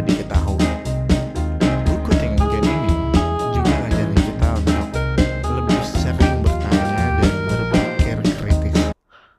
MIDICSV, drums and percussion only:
0, 0, Header, 1, 2, 480
1, 0, Start_track
1, 0, Key_signature, -4, "major"
1, 0, Tempo, 508906
1, 86, Time_signature, 4, 2, 24, 8
1, 8420, End_track
2, 0, Start_track
2, 0, Title_t, "Drums"
2, 83, Note_on_c, 9, 38, 118
2, 84, Note_on_c, 9, 42, 78
2, 177, Note_off_c, 9, 38, 0
2, 178, Note_off_c, 9, 42, 0
2, 324, Note_on_c, 9, 36, 91
2, 331, Note_on_c, 9, 42, 70
2, 418, Note_off_c, 9, 36, 0
2, 425, Note_off_c, 9, 42, 0
2, 448, Note_on_c, 9, 42, 52
2, 542, Note_off_c, 9, 42, 0
2, 560, Note_on_c, 9, 42, 91
2, 561, Note_on_c, 9, 38, 95
2, 655, Note_off_c, 9, 42, 0
2, 656, Note_off_c, 9, 38, 0
2, 804, Note_on_c, 9, 42, 64
2, 899, Note_off_c, 9, 42, 0
2, 1032, Note_on_c, 9, 38, 100
2, 1037, Note_on_c, 9, 42, 80
2, 1047, Note_on_c, 9, 36, 85
2, 1127, Note_off_c, 9, 38, 0
2, 1131, Note_off_c, 9, 42, 0
2, 1141, Note_off_c, 9, 36, 0
2, 1278, Note_on_c, 9, 42, 66
2, 1373, Note_off_c, 9, 42, 0
2, 1519, Note_on_c, 9, 42, 73
2, 1522, Note_on_c, 9, 38, 105
2, 1613, Note_off_c, 9, 42, 0
2, 1616, Note_off_c, 9, 38, 0
2, 1756, Note_on_c, 9, 42, 63
2, 1761, Note_on_c, 9, 36, 87
2, 1851, Note_off_c, 9, 42, 0
2, 1855, Note_off_c, 9, 36, 0
2, 1992, Note_on_c, 9, 38, 110
2, 1993, Note_on_c, 9, 42, 84
2, 2000, Note_on_c, 9, 36, 107
2, 2086, Note_off_c, 9, 38, 0
2, 2087, Note_off_c, 9, 42, 0
2, 2094, Note_off_c, 9, 36, 0
2, 2240, Note_on_c, 9, 42, 64
2, 2243, Note_on_c, 9, 36, 92
2, 2334, Note_off_c, 9, 42, 0
2, 2338, Note_off_c, 9, 36, 0
2, 2372, Note_on_c, 9, 42, 53
2, 2466, Note_off_c, 9, 42, 0
2, 2478, Note_on_c, 9, 42, 81
2, 2479, Note_on_c, 9, 38, 98
2, 2572, Note_off_c, 9, 42, 0
2, 2573, Note_off_c, 9, 38, 0
2, 2722, Note_on_c, 9, 36, 82
2, 2723, Note_on_c, 9, 42, 64
2, 2816, Note_off_c, 9, 36, 0
2, 2817, Note_off_c, 9, 42, 0
2, 2959, Note_on_c, 9, 38, 107
2, 2964, Note_on_c, 9, 42, 76
2, 2972, Note_on_c, 9, 36, 81
2, 3053, Note_off_c, 9, 38, 0
2, 3058, Note_off_c, 9, 42, 0
2, 3066, Note_off_c, 9, 36, 0
2, 3199, Note_on_c, 9, 42, 63
2, 3293, Note_off_c, 9, 42, 0
2, 3441, Note_on_c, 9, 42, 65
2, 3444, Note_on_c, 9, 38, 105
2, 3535, Note_off_c, 9, 42, 0
2, 3538, Note_off_c, 9, 38, 0
2, 3688, Note_on_c, 9, 42, 72
2, 3689, Note_on_c, 9, 36, 80
2, 3782, Note_off_c, 9, 42, 0
2, 3783, Note_off_c, 9, 36, 0
2, 3930, Note_on_c, 9, 36, 112
2, 3931, Note_on_c, 9, 38, 111
2, 3932, Note_on_c, 9, 42, 88
2, 4024, Note_off_c, 9, 36, 0
2, 4025, Note_off_c, 9, 38, 0
2, 4026, Note_off_c, 9, 42, 0
2, 4172, Note_on_c, 9, 36, 88
2, 4176, Note_on_c, 9, 42, 66
2, 4266, Note_off_c, 9, 36, 0
2, 4270, Note_off_c, 9, 42, 0
2, 4292, Note_on_c, 9, 38, 31
2, 4295, Note_on_c, 9, 42, 52
2, 4386, Note_off_c, 9, 38, 0
2, 4390, Note_off_c, 9, 42, 0
2, 4405, Note_on_c, 9, 42, 91
2, 4406, Note_on_c, 9, 38, 101
2, 4499, Note_off_c, 9, 42, 0
2, 4500, Note_off_c, 9, 38, 0
2, 4537, Note_on_c, 9, 42, 43
2, 4631, Note_off_c, 9, 42, 0
2, 4656, Note_on_c, 9, 42, 61
2, 4750, Note_off_c, 9, 42, 0
2, 4883, Note_on_c, 9, 38, 116
2, 4888, Note_on_c, 9, 42, 79
2, 4896, Note_on_c, 9, 36, 87
2, 4978, Note_off_c, 9, 38, 0
2, 4982, Note_off_c, 9, 42, 0
2, 4990, Note_off_c, 9, 36, 0
2, 5126, Note_on_c, 9, 42, 61
2, 5220, Note_off_c, 9, 42, 0
2, 5367, Note_on_c, 9, 42, 71
2, 5370, Note_on_c, 9, 38, 108
2, 5461, Note_off_c, 9, 42, 0
2, 5464, Note_off_c, 9, 38, 0
2, 5608, Note_on_c, 9, 42, 66
2, 5610, Note_on_c, 9, 36, 84
2, 5702, Note_off_c, 9, 42, 0
2, 5705, Note_off_c, 9, 36, 0
2, 5852, Note_on_c, 9, 38, 101
2, 5853, Note_on_c, 9, 36, 112
2, 5853, Note_on_c, 9, 42, 82
2, 5946, Note_off_c, 9, 38, 0
2, 5947, Note_off_c, 9, 36, 0
2, 5947, Note_off_c, 9, 42, 0
2, 6094, Note_on_c, 9, 36, 97
2, 6097, Note_on_c, 9, 42, 64
2, 6188, Note_off_c, 9, 36, 0
2, 6191, Note_off_c, 9, 42, 0
2, 6222, Note_on_c, 9, 38, 32
2, 6316, Note_off_c, 9, 38, 0
2, 6334, Note_on_c, 9, 42, 85
2, 6335, Note_on_c, 9, 38, 102
2, 6428, Note_off_c, 9, 42, 0
2, 6429, Note_off_c, 9, 38, 0
2, 6460, Note_on_c, 9, 42, 49
2, 6554, Note_off_c, 9, 42, 0
2, 6579, Note_on_c, 9, 42, 64
2, 6674, Note_off_c, 9, 42, 0
2, 6815, Note_on_c, 9, 38, 103
2, 6819, Note_on_c, 9, 42, 85
2, 6823, Note_on_c, 9, 36, 95
2, 6909, Note_off_c, 9, 38, 0
2, 6914, Note_off_c, 9, 42, 0
2, 6917, Note_off_c, 9, 36, 0
2, 7065, Note_on_c, 9, 42, 61
2, 7160, Note_off_c, 9, 42, 0
2, 7296, Note_on_c, 9, 42, 81
2, 7299, Note_on_c, 9, 38, 103
2, 7390, Note_off_c, 9, 42, 0
2, 7393, Note_off_c, 9, 38, 0
2, 7538, Note_on_c, 9, 36, 101
2, 7540, Note_on_c, 9, 42, 66
2, 7632, Note_off_c, 9, 36, 0
2, 7635, Note_off_c, 9, 42, 0
2, 7777, Note_on_c, 9, 38, 101
2, 7778, Note_on_c, 9, 42, 81
2, 7872, Note_off_c, 9, 38, 0
2, 7873, Note_off_c, 9, 42, 0
2, 8020, Note_on_c, 9, 36, 91
2, 8027, Note_on_c, 9, 42, 61
2, 8115, Note_off_c, 9, 36, 0
2, 8122, Note_off_c, 9, 42, 0
2, 8255, Note_on_c, 9, 42, 91
2, 8256, Note_on_c, 9, 38, 109
2, 8349, Note_off_c, 9, 42, 0
2, 8350, Note_off_c, 9, 38, 0
2, 8420, End_track
0, 0, End_of_file